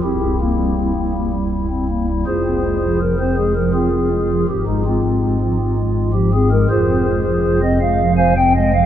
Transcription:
0.02 C1 C2 C4 E4 G4
0.22 C4
0.40 A#3 C4 E4
0.58 G3
0.95 C4
1.13 A#3
1.32 G3
1.69 C4
1.88 A#3
2.07 G3
2.26 F1 F2 F4 G#4 C5
2.44 C4
2.63 G#3
2.82 F3
3.00 A#4
3.19 C4 C5
3.37 G#3 G#4
3.55 F3 A#4
3.73 C4 F4 G#4
3.92 C4
4.11 G#3
4.30 F3
4.48 G#1 G#2 G4
4.67 G#3 D#4
4.85 G#3 C4 F4
5.04 G#3
5.41 F3
5.59 C4
5.77 G#3
6.13 F3 G4
6.33 C4 G#4
6.51 G#3 A#4
6.69 F1 F2 F4 G#4 C5
6.88 C4
7.07 G#3
7.25 F3
7.62 C4 D#5
7.81 G#3 F5
8.00 F3
8.17 C5 F5 G#5
8.37 C4 G5
8.56 G#3 D#5
8.74 F3 F5

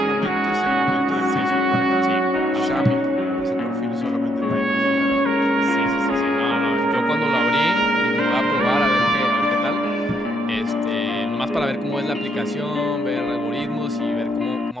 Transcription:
Already playing: G#2 D#3 C#4 F#4 G#4
0.20 G#4
0.24 G#2 F#4
0.66 C#4
1.08 F#3 F#4
1.50 C#4
1.92 F#3
2.34 D#4
2.76 C#4
3.18 F#3
3.59 A#2
4.01 C#4
4.42 G#3 C#5
4.84 C#4
5.26 G#3 A#4
5.68 F4
6.10 C#4 G#4
6.51 G#3 A#4
6.93 A#2 A#4
7.35 D4
7.76 G#3
8.18 D4 C5
8.59 G#3 D5
9.01 F4
9.42 D4
9.84 G#3
10.25 A#2
10.67 D4
11.09 F4
11.50 G#3
11.92 D#4
12.15 F4
12.34 G#3
12.75 D4
13.17 F4
13.58 A#2
13.99 D4
14.41 F4

